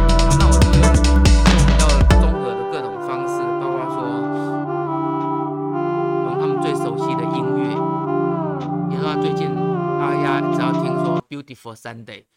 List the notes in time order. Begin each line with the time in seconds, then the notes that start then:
Already playing: F1 E4 B4 D5 E5 B5
0.09 closed hi-hat, high conga
0.19 closed hi-hat
0.31 low conga, shaker
0.40 C2, closed hi-hat, high conga
0.52 shaker
0.62 D4, kick, closed hi-hat
0.73 closed hi-hat, high conga, low conga
0.83 F3 D4 E4 A4, shaker
0.94 kick, shaker
1.04 closed hi-hat
1.16 high conga
1.25 A1, kick, open hi-hat
1.47 snare, clap, closed hi-hat, high conga
1.58 low conga, shaker
1.68 snare
1.80 closed hi-hat, high conga, shaker
1.84 G#1
1.89 closed hi-hat
2.01 kick
2.10 A1 F3 D4 E4 A4, kick, closed hi-hat, high conga
2.32 F3 D4 G4 E5
2.89 G4
2.96 F4
3.71 shaker
3.81 E4
3.92 shaker
4.02 D4
4.23 shaker
4.35 shaker
4.66 F4
4.87 E4
5.20 shaker
5.72 F4 G4
6.36 G4
6.58 F4
6.79 F4
7.00 E4
7.11 shaker
7.21 E4
7.33 shaker
7.42 D4
7.64 shaker
7.75 E4, shaker
8.07 F4
8.60 shaker
9.13 G4 E5
9.56 G4
9.77 F4
10.52 shaker
10.62 E4
10.73 shaker
10.83 F4
11.04 shaker
11.16 shaker